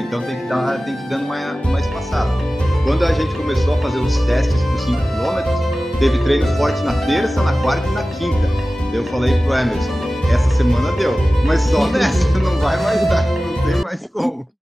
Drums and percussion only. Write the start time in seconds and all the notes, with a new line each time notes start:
1.64 bodhran
1.92 bodhran
2.12 bodhran
2.39 bodhran
2.50 bodhran
2.60 bodhran
2.87 bodhran
3.08 bodhran
3.35 bodhran
3.45 bodhran
3.56 bodhran
3.82 bodhran
4.03 bodhran
4.30 bodhran
4.40 bodhran
4.50 bodhran
4.98 bodhran
5.25 bodhran
5.36 bodhran
5.46 bodhran
5.73 bodhran
5.93 bodhran
6.21 bodhran
6.32 bodhran
6.42 bodhran
6.69 bodhran
6.89 bodhran
7.16 bodhran
7.27 bodhran
7.37 bodhran
7.63 bodhran
7.84 bodhran
8.11 bodhran
8.21 bodhran
8.31 bodhran
8.59 bodhran
8.80 bodhran
9.07 bodhran
9.17 bodhran
9.27 bodhran
9.54 bodhran
9.75 bodhran
10.02 bodhran
10.13 bodhran
10.23 bodhran
10.51 bodhran
10.71 bodhran
10.98 bodhran
11.08 bodhran
11.18 bodhran
11.45 bodhran
11.66 bodhran
11.93 bodhran
12.03 bodhran
12.13 bodhran
12.40 bodhran
12.61 bodhran
12.88 bodhran
12.99 bodhran
13.09 bodhran
13.36 bodhran
13.56 bodhran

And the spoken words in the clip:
Então tem que dar, tem que ir dando uma, uma espaçada. Quando a gente começou a fazer os testes para os 5 quilômetros, teve treino forte na terça, na quarta e na quinta. Daí eu falei pro Emerson, essa semana deu, mas só nessa, não vai mais dar, não tem mais como.